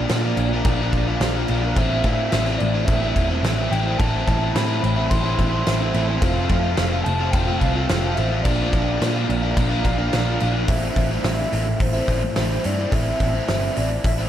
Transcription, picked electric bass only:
0.10 0.34 A#2 medium
0.37 0.61 A#1 medium
0.65 0.89 A#1 medium
0.93 1.17 A#1 medium
1.20 1.44 A#1 medium
1.50 1.73 A#1 medium
1.77 2.01 A1 medium
2.04 2.28 A2 medium
2.33 2.57 A1 medium
2.61 2.85 A1 medium
2.88 3.12 A1 medium
3.16 3.40 E1 medium
3.43 3.67 A1 medium
3.71 3.95 A1 medium
4.00 4.23 A1 medium
4.28 4.52 A1 medium
4.55 4.79 A2 medium
4.84 5.07 A1 medium
5.12 5.35 A1 loud
5.39 5.63 A1 loud
5.68 5.91 A1 medium
5.95 6.18 A1 medium
6.22 6.46 F1 loud
6.50 6.74 F2 medium
6.78 7.02 F1 medium
7.06 7.30 F1 medium
7.34 7.58 F1 medium
7.62 7.86 C2 medium
7.90 8.14 F1 medium
8.18 8.42 A1 medium
8.46 8.70 A#1 medium
8.73 8.97 A#1 medium
9.01 9.25 A#2 medium
9.29 9.53 A#1 medium
9.58 9.81 A#1 medium
9.85 10.09 A#1 medium
10.14 10.37 A#1 medium
10.42 10.65 A#1 medium
10.69 10.89 A1 medium
10.97 11.17 A1 medium
11.24 11.44 A1 medium
11.53 11.73 A1 medium
11.80 12.01 A1 medium
12.08 12.28 A1 medium
12.37 12.57 A1 medium
12.66 12.85 G2 medium
12.92 13.12 A1 medium
13.20 13.40 A1 medium
13.49 13.69 G1 medium
13.78 13.97 A1 medium
14.05 14.25 A1 medium

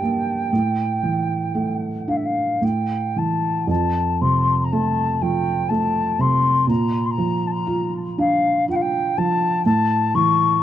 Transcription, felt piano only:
0.00 0.49 G2 medium
0.00 0.55 D3 soft
0.00 0.02 A#3 soft
0.00 0.52 A#3 soft
0.00 0.50 D4 soft
0.00 0.51 G4 soft
0.52 2.58 A2 soft
1.03 2.58 E3 soft
1.55 2.59 A3 soft
2.08 2.61 D4 soft
2.61 3.65 A2 soft
3.16 3.67 E3 soft
3.67 6.64 F2 soft
4.21 6.16 C3 soft
4.72 5.69 A3 soft
5.22 6.65 F3 soft
5.70 6.66 A3 soft
6.19 6.67 C3 soft
6.67 9.60 A#2 medium
7.18 9.12 F3 soft
7.67 8.67 F4 soft
8.18 9.61 D4 soft
8.68 9.62 F4 soft
9.18 9.64 F3 medium
9.66 10.62 A2 medium
10.15 10.62 E3 soft

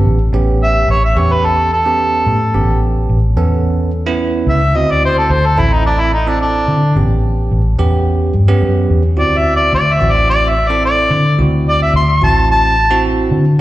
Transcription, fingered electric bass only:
0.05 0.30 A1 medium
0.32 0.84 A1 medium
0.88 1.13 A1 medium
1.16 2.22 E2 medium
2.26 2.55 A2 medium
2.54 3.05 A1 loud
3.09 3.34 A1 medium
3.36 4.43 E2 medium
4.47 4.74 C#2 medium
4.74 5.26 D2 loud
5.30 5.55 D2 medium
5.58 6.65 A1 medium
6.68 6.97 D3 loud
6.96 7.47 A1 medium
7.51 7.76 A1 medium
7.79 8.30 E2 medium
8.34 8.59 G2 medium
8.62 8.87 F#2 medium
8.90 9.17 E2 medium
9.17 9.69 D2 medium
9.73 9.98 D2 medium
10.00 11.07 A1 medium
11.11 11.40 D3 medium
11.38 11.90 D2 loud
11.93 12.19 D2 medium
12.21 13.28 A1 medium
13.31 13.60 D3 loud

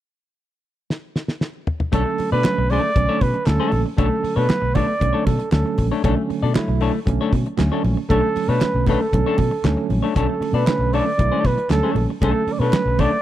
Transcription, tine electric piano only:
1.92 2.33 D3 medium
1.92 2.33 F#3 medium
1.92 2.33 A3 medium
1.92 2.33 C#4 medium
2.44 2.84 D3 medium
2.44 2.84 F#3 medium
2.44 2.85 A3 medium
2.44 2.85 C#4 medium
2.96 3.02 C#3 medium
2.96 3.36 F#3 medium
2.96 3.36 A3 medium
2.96 3.36 C#4 medium
3.02 3.39 D3 medium
3.46 3.87 D3 medium
3.46 3.87 F#3 medium
3.46 3.87 A3 medium
3.46 3.87 C#4 medium
3.97 4.38 D3 medium
3.97 4.38 F#3 medium
3.97 4.38 A3 medium
3.97 4.39 C#4 medium
4.49 4.89 D3 medium
4.49 4.90 F#3 medium
4.49 4.90 A3 medium
4.49 4.90 B3 medium
5.00 5.41 D3 medium
5.00 5.41 F#3 medium
5.00 5.41 A3 medium
5.00 5.41 C#4 medium
5.51 5.92 D3 medium
5.51 5.92 F#3 medium
5.51 5.92 A3 medium
5.51 5.93 C#4 medium
6.03 6.10 C#3 medium
6.03 6.44 F#3 medium
6.03 6.44 A3 medium
6.03 6.44 C#4 loud
6.10 6.47 D3 medium
6.54 6.95 D3 medium
6.54 6.95 F#3 medium
6.54 6.95 A3 medium
6.54 6.96 E4 loud
7.05 7.46 D3 medium
7.05 7.47 F#3 medium
7.05 7.47 A3 medium
7.05 7.47 C#4 medium
7.57 7.98 D3 medium
7.57 7.98 F#3 medium
7.57 7.98 A3 medium
7.57 7.99 C#4 loud
8.09 8.49 D3 medium
8.09 8.50 F#3 medium
8.09 8.50 A3 medium
8.09 8.50 C#4 medium
8.61 9.01 D3 medium
8.61 9.01 F#3 medium
8.61 9.02 A3 medium
8.61 9.02 C#4 medium
9.12 9.19 C#3 medium
9.12 9.53 F#3 medium
9.12 9.53 A3 medium
9.12 9.53 C#4 medium
9.18 9.56 D3 medium
9.63 10.04 D3 medium
9.63 10.04 F#3 medium
9.63 10.05 A3 medium
9.63 10.05 C#4 loud
10.15 10.55 D3 medium
10.15 10.56 F#3 medium
10.15 10.56 A3 medium
10.15 10.56 C#4 medium
10.66 10.73 C#3 medium
10.66 11.07 F#3 medium
10.66 11.07 A3 medium
10.66 11.08 C#4 medium
10.73 11.10 D3 medium
11.18 11.58 D3 medium
11.18 11.59 F#3 medium
11.18 11.59 A3 medium
11.18 11.59 E4 medium
11.70 12.10 D3 medium
11.70 12.10 F#3 medium
11.70 12.11 A3 medium
11.70 12.11 C#4 medium
12.21 12.61 D3 medium
12.21 12.62 F#3 medium
12.21 12.62 A3 medium
12.21 12.62 C#4 medium
12.72 13.13 D3 medium
12.72 13.13 F#3 medium
12.72 13.13 A3 medium
12.72 13.13 C#4 medium

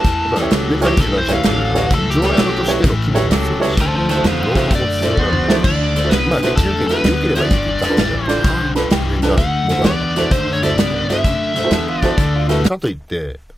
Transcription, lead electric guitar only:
0.00 0.36 A5 medium
0.87 1.00 G4 medium
1.01 1.15 A4 medium
1.18 1.31 C5 medium
1.33 1.91 F5 medium
1.94 2.10 A4 medium
2.10 2.24 G4 medium
2.26 2.70 G4 loud
3.81 3.94 C5 loud
3.81 3.95 A5 medium
3.96 4.09 C5 medium
3.96 4.10 A5 medium
4.11 4.24 C5 medium
4.11 4.25 A5 medium
4.26 4.40 A4 medium
4.26 4.41 F5 medium
4.43 4.56 A4 medium
4.43 4.56 F5 medium
4.58 4.71 A4 medium
4.58 4.72 F5 medium
4.75 5.63 D5 loud
5.64 6.12 D5 loud
6.09 6.55 B4 medium
6.56 6.86 A4 medium
6.88 7.37 B4 medium
7.35 8.27 D5 medium
8.27 8.72 C5 medium
9.38 9.86 F#5 loud
9.84 10.33 D5 medium
10.32 10.52 C5 medium
10.53 10.63 C#5 medium
10.63 11.06 D5 medium
11.10 12.01 E5 medium
12.01 12.46 D5 medium

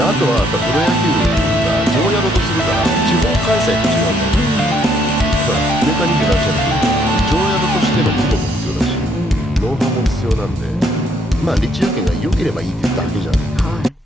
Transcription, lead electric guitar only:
0.62 0.73 E5 loud
0.73 0.87 G5 medium
0.85 1.24 A5 loud
1.20 1.34 D5 medium
1.33 2.05 E5 medium
2.60 2.72 E5 medium
2.72 2.85 G5 medium
2.83 3.19 A5 loud
3.23 3.36 D5 medium
3.36 4.10 E5 medium
4.59 4.72 F5 medium
4.72 4.83 G5 loud
4.84 5.18 A5 loud
5.20 5.44 E5 medium
5.55 5.69 F5 medium
5.70 5.84 G5 loud
5.84 6.21 A5 loud
6.20 6.43 E5 medium
6.58 6.69 F5 loud
6.71 7.05 G5 medium
7.09 7.78 A5 medium

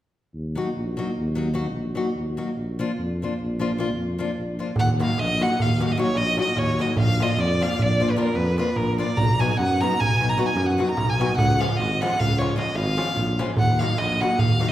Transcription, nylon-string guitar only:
0.55 0.67 F#3 medium
0.55 0.68 A#3 soft
0.55 0.68 D#4 medium
0.55 0.69 F#4 medium
0.97 1.09 F#3 medium
0.97 1.09 A#3 soft
0.97 1.10 D#4 medium
0.97 1.10 F#4 medium
1.35 1.47 F#3 medium
1.35 1.48 A#3 medium
1.35 1.48 D#4 medium
1.35 1.49 F#4 medium
1.54 1.65 F#3 medium
1.54 1.65 A#3 medium
1.54 1.66 D#4 medium
1.54 1.66 F#4 medium
1.95 2.06 F#3 medium
1.95 2.07 A#3 medium
1.95 2.07 D#4 soft
1.95 2.07 F#4 medium
2.37 2.48 F#3 soft
2.37 2.49 A#3 soft
2.37 2.49 D#4 soft
2.37 2.49 F#4 medium
2.79 2.90 F3 medium
2.79 2.90 A#3 medium
2.79 2.90 D4 medium
2.79 2.91 F4 medium
3.22 3.32 F3 soft
3.22 3.33 A#3 soft
3.22 3.33 D4 medium
3.22 3.33 F4 medium
3.59 3.70 F3 medium
3.59 3.70 A#3 medium
3.59 3.70 D4 medium
3.59 3.71 F4 medium
3.78 3.88 F3 medium
3.78 3.88 A#3 medium
3.78 3.89 D4 medium
3.78 3.89 F4 medium
4.19 4.29 F3 medium
4.19 4.29 A#3 medium
4.19 4.29 D4 medium
4.19 4.30 F4 medium
4.59 4.70 F3 medium
4.59 4.70 A#3 soft
4.59 4.70 D4 soft
4.59 4.70 F4 medium
4.99 5.10 F#3 medium
4.99 5.11 A#3 medium
4.99 5.11 D#4 medium
4.99 5.11 F#4 medium
5.40 5.51 F#3 medium
5.40 5.52 A#3 medium
5.40 5.52 D#4 soft
5.40 5.52 F#4 medium
5.80 5.90 F#3 medium
5.80 5.90 A#3 soft
5.80 5.91 D#4 medium
5.80 5.91 F#4 medium
5.97 6.08 F#3 medium
5.97 6.08 A#3 medium
5.97 6.08 D#4 medium
5.97 6.08 F#4 medium
6.37 6.48 F#3 medium
6.37 6.48 A#3 medium
6.37 6.49 D#4 soft
6.37 6.49 F#4 medium
6.79 6.89 F#3 medium
6.79 6.90 A#3 medium
6.79 6.90 D#4 medium
6.79 6.91 F#4 medium
7.20 7.31 F3 medium
7.20 7.31 A#3 medium
7.20 7.32 D4 medium
7.20 7.32 F4 medium
7.61 7.72 F3 medium
7.61 7.72 A#3 soft
7.61 7.73 D4 soft
7.61 7.72 F4 medium
8.00 8.10 F3 medium
8.00 8.10 A#3 medium
8.00 8.11 D4 medium
8.00 8.11 F4 medium
8.16 8.27 F3 medium
8.16 8.27 A#3 medium
8.16 8.28 D4 medium
8.16 8.28 F4 medium
8.58 8.68 F3 medium
8.58 8.69 A#3 medium
8.58 8.69 D4 soft
8.58 8.69 F4 medium
8.98 9.09 F3 medium
8.98 9.10 A#3 medium
8.98 9.10 D4 medium
8.98 9.10 F4 medium
9.39 9.50 F#3 medium
9.39 9.51 B3 medium
9.39 9.51 D#4 medium
9.39 9.51 F#4 medium
9.81 9.92 F#3 medium
9.81 9.92 B3 medium
9.81 9.93 D#4 medium
9.81 9.93 F#4 medium
10.21 10.31 F#3 medium
10.21 10.31 B3 medium
10.21 10.31 D#4 medium
10.21 10.32 F#4 medium
10.38 10.48 F#3 medium
10.38 10.48 B3 medium
10.38 10.48 D#4 medium
10.38 10.48 F#4 medium
10.78 10.89 F#3 medium
10.78 10.89 B3 medium
10.78 10.89 D#4 medium
10.78 10.89 F#4 medium
11.19 11.30 F#3 medium
11.19 11.30 B3 medium
11.19 11.30 D#4 medium
11.19 11.31 F#4 medium
11.59 11.70 F3 medium
11.59 11.71 G#3 medium
11.59 11.71 C#4 medium
11.59 11.71 F4 medium
12.01 12.12 F3 medium
12.01 12.12 G#3 medium
12.01 12.12 C#4 medium
12.01 12.13 F4 medium
12.40 12.50 F3 medium
12.40 12.50 G#3 medium
12.40 12.51 C#4 soft
12.40 12.51 F4 medium
12.56 12.67 F3 medium
12.56 12.67 G#3 medium
12.56 12.68 C#4 medium
12.56 12.68 F4 medium
12.97 13.08 F3 medium
12.97 13.08 G#3 medium
12.97 13.08 C#4 medium
12.97 13.09 F4 medium
13.39 13.50 F3 medium
13.39 13.50 G#3 medium
13.39 13.50 C#4 medium
13.39 13.51 F4 medium
13.80 13.91 F#3 medium
13.80 13.91 A#3 soft
13.80 13.92 D#4 medium
13.80 13.92 F#4 medium
14.21 14.32 F#3 medium
14.21 14.33 A#3 medium
14.21 14.33 D#4 medium
14.21 14.33 F#4 medium
14.59 14.70 F#3 medium
14.59 14.71 A#3 soft
14.59 14.71 D#4 medium
14.59 14.71 F#4 medium

